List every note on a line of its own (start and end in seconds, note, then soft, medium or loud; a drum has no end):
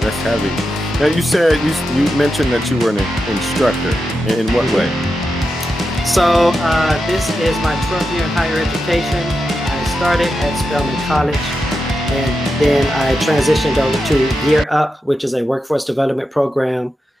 0.02 0.54 F1 loud
0.02 0.57 F2 loud
0.02 0.57 C3 loud
0.02 0.57 F3 loud
0.02 kick loud
0.02 ride medium
0.20 ride loud
0.39 ride medium
0.57 0.92 G#1 loud
0.57 0.94 G#2 loud
0.57 0.94 D#3 medium
0.57 0.95 G#3 loud
0.57 snare loud
0.57 ride loud
0.76 ride medium
0.94 1.12 E1 loud
0.94 1.13 E2 medium
0.94 1.13 B2 loud
0.94 1.13 E3 loud
0.94 kick loud
0.94 ride loud
1.13 1.31 E1 medium
1.13 1.28 E2 medium
1.13 1.28 B2 medium
1.13 ride medium
1.31 muted distorted electric guitar stroke medium
1.31 muted picked electric bass stroke soft
1.31 snare loud
1.31 ride loud
1.50 2.02 F1 loud
1.50 2.05 F2 loud
1.50 2.06 C3 loud
1.50 2.06 F3 loud
1.50 kick loud
1.50 ride medium
1.69 ride loud
1.87 ride medium
2.06 2.41 G#1 loud
2.06 2.42 G#2 loud
2.06 2.43 D#3 loud
2.06 2.44 G#3 loud
2.06 snare loud
2.06 ride loud
2.24 ride medium
2.43 2.60 E1 loud
2.43 2.61 E2 loud
2.43 2.61 B2 loud
2.43 2.62 E3 loud
2.43 kick loud
2.43 ride loud
2.61 2.79 E1 medium
2.61 2.77 E2 medium
2.61 2.77 B2 medium
2.61 ride medium
2.80 muted picked electric bass stroke soft
2.80 muted distorted electric guitar stroke medium
2.80 snare loud
2.80 ride medium
2.99 3.16 F1 loud
2.99 3.15 F2 medium
2.99 3.15 C3 medium
2.99 3.16 F3 loud
2.99 kick loud
2.99 ride medium
3.16 3.88 F1 loud
3.16 3.91 F2 medium
3.16 3.91 C3 loud
3.16 3.91 F3 loud
3.16 kick loud
3.16 ride loud
3.36 ride medium
3.55 snare loud
3.55 ride loud
3.74 ride medium
3.91 4.09 E1 loud
3.91 4.09 E2 loud
3.91 4.10 B2 loud
3.91 4.10 E3 loud
3.91 kick loud
3.91 ride loud
4.10 4.28 E1 medium
4.10 4.25 E2 medium
4.10 4.26 B2 medium
4.10 ride medium
4.29 muted distorted electric guitar stroke medium
4.29 muted picked electric bass stroke soft
4.29 snare loud
4.29 ride loud
4.48 4.65 F1 medium
4.48 4.65 F2 medium
4.48 4.66 C3 loud
4.48 4.67 F3 medium
4.48 kick loud
4.48 ride medium
4.67 5.37 F1 loud
4.67 5.40 F2 medium
4.67 5.40 C3 medium
4.67 5.41 F3 loud
4.67 snare medium
4.85 high tom medium
5.04 mid tom medium
5.23 floor tom medium
5.41 5.74 E1 loud
5.41 6.88 E2 medium
5.41 6.88 B2 loud
5.41 6.69 E3 loud
5.41 6.70 G#3 loud
5.41 6.70 B3 loud
5.41 6.69 E4 loud
5.41 kick loud
5.41 crash loud
5.60 ride medium
5.70 kick medium
5.79 5.95 E1 medium
5.79 snare loud
5.79 ride loud
5.97 6.14 E1 loud
5.97 6.15 F5 medium
5.97 kick medium
5.97 ride medium
6.16 6.48 E1 loud
6.16 6.53 E5 medium
6.16 kick loud
6.16 ride loud
6.35 kick medium
6.35 ride medium
6.52 6.69 E1 loud
6.52 6.70 D5 medium
6.52 snare loud
6.52 ride loud
6.70 6.88 E1 medium
6.70 6.89 E3 medium
6.70 6.89 G#3 medium
6.70 6.88 B3 loud
6.70 6.88 E4 medium
6.70 6.89 E5 medium
6.70 kick medium
6.70 ride medium
6.88 7.23 A1 loud
6.88 8.17 A2 loud
6.88 8.18 E3 loud
6.88 8.20 A3 loud
6.88 8.19 C4 loud
6.88 8.18 E4 loud
6.88 7.34 E5 loud
6.88 kick loud
6.88 ride loud
7.09 ride medium
7.18 kick medium
7.27 7.43 G#2 medium
7.27 snare loud
7.27 ride loud
7.34 7.47 D5 loud
7.45 7.61 A1 loud
7.45 8.16 A5 loud
7.45 kick medium
7.45 ride medium
7.64 7.80 G#1 medium
7.64 kick loud
7.64 ride loud
7.82 7.99 G#1 medium
7.82 kick medium
7.82 ride medium
8.00 8.17 A1 medium
8.00 snare loud
8.00 ride loud
8.19 8.35 A1 medium
8.19 8.38 A2 medium
8.19 8.37 E3 medium
8.19 8.39 A3 medium
8.19 8.37 C4 loud
8.19 8.36 E4 loud
8.19 kick loud
8.19 ride medium
8.37 8.70 D2 loud
8.37 9.65 D3 loud
8.37 9.66 A3 loud
8.37 9.67 D4 loud
8.37 kick loud
8.37 ride loud
8.41 9.68 F4 loud
8.56 ride medium
8.65 kick medium
8.74 8.91 D2 medium
8.74 snare loud
8.74 ride loud
8.92 9.09 D2 medium
8.92 9.19 F5 loud
8.92 kick medium
8.92 ride medium
9.12 9.45 D2 loud
9.12 kick loud
9.12 ride loud
9.20 9.46 E5 medium
9.30 kick medium
9.30 ride medium
9.48 9.65 D2 loud
9.48 9.66 F5 medium
9.48 snare loud
9.48 ride loud
9.66 9.84 F1 medium
9.66 11.14 F2 medium
9.66 11.15 C3 loud
9.66 10.94 F3 loud
9.66 10.95 A3 loud
9.66 10.96 C4 loud
9.66 10.97 F4 loud
9.66 9.95 A5 loud
9.66 kick loud
9.66 ride medium
9.86 10.19 F1 loud
9.86 kick loud
9.86 ride loud
9.94 10.20 B5 loud
10.05 ride medium
10.14 kick medium
10.23 10.39 D2 medium
10.23 10.32 A5 loud
10.23 snare loud
10.23 ride loud
10.32 10.41 G#5 medium
10.42 10.58 F1 medium
10.42 11.12 A5 medium
10.42 kick medium
10.42 ride medium
10.60 10.77 D2 loud
10.60 kick loud
10.60 ride loud
10.78 10.95 D2 medium
10.78 kick medium
10.78 ride medium
10.95 11.13 F1 medium
10.95 11.13 F3 medium
10.95 11.14 A3 medium
10.95 11.14 C4 medium
10.95 11.15 F4 medium
10.95 snare medium
11.15 11.32 D#2 medium
11.15 floor tom loud
11.32 11.67 E1 loud
11.32 12.80 E2 medium
11.32 12.80 B2 medium
11.32 12.61 E3 medium
11.32 12.62 G#3 loud
11.32 12.62 B3 loud
11.32 12.60 E4 loud
11.32 kick loud
11.32 crash loud
11.53 ride medium
11.62 kick medium
11.70 11.87 E1 medium
11.70 snare loud
11.70 ride loud
11.89 12.06 E1 medium
11.89 12.09 F5 medium
11.89 kick medium
11.89 ride medium
12.08 12.41 E1 loud
12.08 12.45 E5 loud
12.08 kick loud
12.08 ride loud
12.27 kick medium
12.27 ride medium
12.44 12.61 E1 loud
12.44 12.64 D5 medium
12.44 snare loud
12.44 ride loud
12.62 12.80 E1 medium
12.62 12.81 E2 medium
12.62 12.81 B2 medium
12.62 12.80 E3 medium
12.62 12.81 G#3 medium
12.62 12.81 B3 medium
12.62 12.80 E4 loud
12.62 12.81 E5 loud
12.62 kick loud
12.62 ride medium
12.80 13.15 A1 loud
12.80 14.10 A2 loud
12.80 14.10 E3 loud
12.80 14.13 A3 loud
12.80 14.11 C4 loud
12.80 14.10 E4 loud
12.80 kick loud
12.80 ride loud
12.85 13.18 E5 loud
13.01 ride medium
13.10 kick medium
13.19 13.35 G#2 medium
13.19 13.39 G#5 loud
13.19 snare loud
13.19 ride loud
13.38 13.54 A1 loud
13.38 14.09 A5 loud
13.38 kick medium
13.38 ride medium
13.56 13.73 G#1 loud
13.56 kick loud
13.56 ride loud
13.75 13.91 G#1 medium
13.75 kick medium
13.75 ride medium
13.93 14.10 A1 loud
13.93 snare loud
13.93 ride loud
14.11 14.28 A1 medium
14.11 14.31 A2 medium
14.11 14.29 E3 medium
14.11 14.31 A3 medium
14.11 14.29 C4 medium
14.11 14.29 E4 medium
14.11 kick loud
14.11 ride medium
14.30 14.63 D2 loud
14.30 14.64 D3 loud
14.30 14.64 A3 loud
14.30 14.64 D4 loud
14.30 14.64 F4 loud
14.30 kick loud
14.30 ride loud
14.49 ride medium
14.58 kick medium